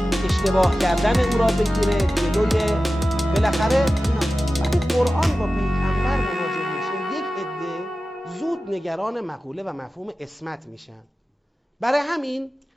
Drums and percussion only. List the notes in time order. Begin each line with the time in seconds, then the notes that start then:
0.12 snare, closed hi-hat
0.29 kick, closed hi-hat
0.39 closed hi-hat
0.46 closed hi-hat
0.63 kick, closed hi-hat
0.73 cross-stick
0.81 snare, closed hi-hat
0.90 cross-stick
0.98 snare, closed hi-hat
1.15 kick, closed hi-hat
1.24 cross-stick, closed hi-hat
1.32 closed hi-hat
1.49 snare, closed hi-hat
1.58 closed hi-hat
1.66 closed hi-hat
1.75 closed hi-hat
1.83 closed hi-hat
1.92 cross-stick
2.00 kick, closed hi-hat
2.09 cross-stick
2.17 snare, closed hi-hat
2.34 closed hi-hat
2.51 kick, closed hi-hat
2.60 cross-stick, closed hi-hat
2.68 closed hi-hat
2.85 snare, closed hi-hat
3.02 kick, closed hi-hat
3.11 closed hi-hat
3.19 closed hi-hat
3.36 kick, closed hi-hat
3.45 cross-stick
3.53 snare, closed hi-hat
3.62 cross-stick
3.70 snare, closed hi-hat
3.87 kick, closed hi-hat
3.97 cross-stick, closed hi-hat
4.04 kick, closed hi-hat
4.21 snare, closed hi-hat
4.31 closed hi-hat
4.39 closed hi-hat
4.48 closed hi-hat
4.55 closed hi-hat
4.65 cross-stick
4.73 kick, closed hi-hat
4.82 cross-stick
4.90 snare, closed hi-hat
5.07 closed hi-hat
5.24 kick, clap, floor tom